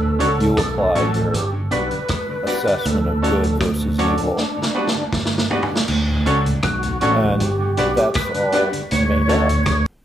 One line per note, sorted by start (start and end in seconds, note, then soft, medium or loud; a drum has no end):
0.00 0.17 D2 loud
0.00 0.10 D2 medium
0.00 0.10 A2 soft
0.00 0.57 A4 medium
0.19 0.55 C#2 medium
0.19 0.31 C#4 medium
0.19 0.29 C#4 medium
0.19 0.29 D4 medium
0.19 0.32 F#4 loud
0.19 0.30 F#4 medium
0.19 0.40 A4 medium
0.19 0.32 A4 medium
0.19 0.40 C#5 medium
0.19 0.32 C#5 loud
0.19 0.40 D5 medium
0.19 0.40 F#5 medium
0.19 closed hi-hat medium
0.38 0.48 D2 medium
0.38 0.48 A2 medium
0.38 closed hi-hat soft
0.57 0.93 B1 loud
0.57 1.36 A4 loud
0.57 kick loud
0.57 cross-stick medium
0.57 closed hi-hat medium
0.77 0.86 D2 medium
0.77 0.86 A2 medium
0.95 1.31 A1 medium
0.95 1.05 C#4 medium
0.95 1.08 C#4 medium
0.95 1.05 D4 medium
0.95 1.05 F#4 medium
0.95 1.08 F#4 medium
0.95 1.15 A4 medium
0.95 1.08 A4 medium
0.95 1.16 C#5 medium
0.95 1.08 C#5 medium
0.95 1.16 D5 medium
0.95 1.16 F#5 medium
0.95 closed hi-hat medium
1.14 1.24 D2 medium
1.14 1.24 A2 medium
1.14 muted clean electric guitar stroke soft
1.14 closed hi-hat medium
1.34 1.69 G1 loud
1.34 1.51 G4 medium
1.34 closed hi-hat medium
1.53 1.62 G2 medium
1.53 1.62 D3 medium
1.71 1.90 B1 loud
1.71 1.81 G3 medium
1.71 1.81 B3 medium
1.71 1.83 D4 medium
1.71 1.81 F#4 medium
1.71 1.84 F#4 medium
1.71 1.91 G4 medium
1.71 1.91 B4 medium
1.71 2.89 B4 loud
1.71 1.84 B4 medium
1.71 1.92 D5 medium
1.71 1.84 D5 medium
1.71 1.92 F#5 loud
1.71 closed hi-hat medium
1.91 2.00 G2 soft
1.91 2.00 D3 medium
1.91 closed hi-hat soft
2.08 kick loud
2.08 cross-stick loud
2.08 closed hi-hat medium
2.28 2.38 G2 medium
2.28 2.38 D3 medium
2.46 2.57 G3 medium
2.46 2.57 B3 medium
2.46 2.59 D4 medium
2.46 2.59 F#4 medium
2.46 2.57 F#4 medium
2.46 2.65 G4 medium
2.46 2.65 B4 medium
2.46 2.60 B4 medium
2.46 2.65 D5 medium
2.46 2.60 D5 medium
2.46 2.66 F#5 loud
2.46 closed hi-hat medium
2.66 2.76 G2 medium
2.66 2.76 D3 medium
2.66 2.85 G4 medium
2.66 2.86 B4 medium
2.66 2.86 D5 medium
2.66 2.86 F#5 medium
2.66 closed hi-hat medium
2.85 3.57 D2 loud
2.85 3.57 A4 medium
2.85 closed hi-hat medium
3.04 3.14 D2 medium
3.04 3.14 A2 medium
3.22 3.35 C#4 medium
3.22 3.33 C#4 medium
3.22 3.33 D4 medium
3.22 3.35 F#4 medium
3.22 3.33 F#4 medium
3.22 3.43 A4 medium
3.22 3.35 A4 medium
3.22 3.43 C#5 medium
3.22 3.36 C#5 medium
3.22 3.43 D5 medium
3.22 3.43 F#5 medium
3.22 closed hi-hat medium
3.42 3.52 D2 medium
3.42 3.52 A2 medium
3.42 closed hi-hat medium
3.61 4.14 D2 medium
3.61 kick loud
3.61 cross-stick loud
3.61 closed hi-hat medium
3.81 3.90 D2 medium
3.81 3.90 A2 medium
3.98 4.11 C#4 medium
3.98 4.09 C#4 medium
3.98 4.09 D4 medium
3.98 5.09 D4 medium
3.98 4.11 F#4 loud
3.98 4.09 F#4 medium
3.98 4.19 A4 medium
3.98 4.11 A4 loud
3.98 4.19 C#5 medium
3.98 4.12 C#5 loud
3.98 4.19 D5 medium
3.98 4.19 F#5 medium
3.98 closed hi-hat medium
4.17 4.28 D2 medium
4.17 4.28 A2 medium
4.17 muted clean electric guitar stroke soft
4.17 closed hi-hat medium
4.37 snare medium
4.57 4.66 G2 medium
4.57 4.66 D3 medium
4.62 snare medium
4.74 4.84 G3 medium
4.74 4.87 B3 medium
4.74 4.85 B3 medium
4.74 4.87 D4 medium
4.74 4.85 F#4 medium
4.74 4.87 F#4 medium
4.74 4.95 G4 medium
4.74 4.95 B4 medium
4.74 4.88 B4 medium
4.74 4.95 D5 medium
4.74 4.95 F#5 loud
4.87 snare medium
4.94 5.04 G2 soft
4.94 5.04 D3 medium
5.13 5.48 G1 medium
5.13 kick loud
5.13 snare medium
5.25 snare medium
5.32 5.42 G2 medium
5.32 5.42 D3 medium
5.38 snare medium
5.50 5.61 G3 medium
5.50 5.62 B3 medium
5.50 5.61 B3 medium
5.50 5.63 D4 medium
5.50 5.63 F#4 medium
5.50 5.61 F#4 medium
5.50 5.70 G4 medium
5.50 5.71 B4 medium
5.50 5.63 B4 medium
5.50 5.71 D5 medium
5.50 5.71 F#5 medium
5.50 floor tom medium
5.63 floor tom medium
5.70 5.80 G2 medium
5.70 5.80 D3 medium
5.75 snare medium
5.88 6.24 D2 loud
5.88 crash loud
6.08 6.17 D2 medium
6.08 6.17 A2 medium
6.26 6.62 C#2 medium
6.26 6.38 C#4 medium
6.26 6.36 C#4 medium
6.26 6.36 D4 medium
6.26 6.38 F#4 medium
6.26 6.36 F#4 medium
6.26 6.46 A4 medium
6.26 6.39 A4 medium
6.26 6.46 C#5 medium
6.26 6.39 C#5 medium
6.26 6.47 D5 medium
6.26 6.47 F#5 loud
6.26 closed hi-hat medium
6.46 6.55 D2 medium
6.46 6.55 A2 medium
6.46 closed hi-hat medium
6.63 6.99 B1 loud
6.63 7.42 F#4 medium
6.63 kick loud
6.63 cross-stick loud
6.63 closed hi-hat medium
6.83 6.93 D2 medium
6.83 6.93 A2 medium
6.83 closed hi-hat medium
7.01 7.38 A1 medium
7.01 7.11 C#4 medium
7.01 7.14 C#4 medium
7.01 7.12 D4 medium
7.01 7.12 F#4 medium
7.01 7.14 F#4 medium
7.01 7.22 A4 medium
7.01 7.14 A4 medium
7.01 7.22 C#5 medium
7.01 7.15 C#5 medium
7.01 7.22 D5 medium
7.01 7.23 F#5 loud
7.01 closed hi-hat medium
7.21 7.30 D2 medium
7.21 7.30 A2 medium
7.21 muted clean electric guitar stroke soft
7.40 7.75 G1 loud
7.40 8.12 G4 medium
7.40 closed hi-hat medium
7.58 7.68 G2 medium
7.58 7.68 D3 medium
7.77 7.96 B1 loud
7.77 7.87 G3 medium
7.77 7.87 B3 medium
7.77 7.90 D4 medium
7.77 7.87 F#4 medium
7.77 7.90 F#4 medium
7.77 7.98 G4 medium
7.77 7.98 B4 medium
7.77 7.90 B4 medium
7.77 7.98 D5 medium
7.77 7.90 D5 medium
7.77 7.98 F#5 loud
7.77 closed hi-hat medium
7.96 8.06 B3 medium
7.96 8.06 F#4 medium
7.96 closed hi-hat medium
8.14 8.69 B4 loud
8.14 kick loud
8.14 cross-stick loud
8.14 closed hi-hat medium
8.34 8.44 G2 medium
8.34 8.44 D3 medium
8.34 closed hi-hat medium
8.52 8.63 G3 medium
8.52 8.63 B3 medium
8.52 8.65 D4 medium
8.52 8.63 F#4 medium
8.52 8.66 F#4 medium
8.52 8.73 G4 medium
8.52 8.66 B4 medium
8.52 8.74 B4 medium
8.52 8.66 D5 medium
8.52 8.74 D5 medium
8.52 8.74 F#5 medium
8.52 closed hi-hat medium
8.72 8.82 G2 medium
8.72 8.82 D3 medium
8.72 closed hi-hat medium
8.91 9.63 D2 loud
8.91 9.86 C#5 loud
8.91 closed hi-hat medium
9.10 9.20 D2 medium
9.10 9.20 A2 medium
9.28 9.39 C#4 medium
9.28 9.41 C#4 medium
9.28 9.39 D4 medium
9.28 9.39 F#4 medium
9.28 9.41 F#4 medium
9.28 9.49 A4 medium
9.28 9.41 A4 medium
9.28 9.49 C#5 medium
9.28 9.42 C#5 medium
9.28 9.49 D5 medium
9.28 9.50 F#5 loud
9.28 closed hi-hat medium
9.47 9.58 D2 medium
9.47 9.57 A2 medium
9.47 closed hi-hat medium
9.66 9.86 D2 loud
9.66 kick loud
9.66 cross-stick medium
9.66 closed hi-hat medium